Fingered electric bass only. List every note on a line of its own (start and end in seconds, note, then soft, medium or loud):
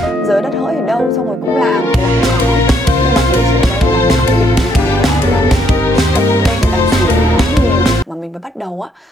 1.94 2.19 A#1 loud
2.23 2.38 A1 medium
2.41 2.81 A#1 medium
2.87 3.12 C#2 loud
3.17 3.32 C2 medium
3.35 3.59 A#1 medium
3.63 3.79 A1 loud
3.81 4.06 A1 loud
4.10 4.25 C2 loud
4.28 4.68 A1 medium
4.75 5.00 G1 loud
5.04 5.19 D2 medium
5.22 5.47 F1 medium
5.51 5.66 F#1 loud
5.69 5.94 G1 loud
5.97 6.13 D#2 medium
6.16 6.56 G2 medium
6.63 6.88 F1 loud
6.92 7.07 F#1 medium
7.09 7.34 D#1 medium
7.39 7.54 E1 loud
7.57 7.82 F1 medium
7.86 8.01 A1 medium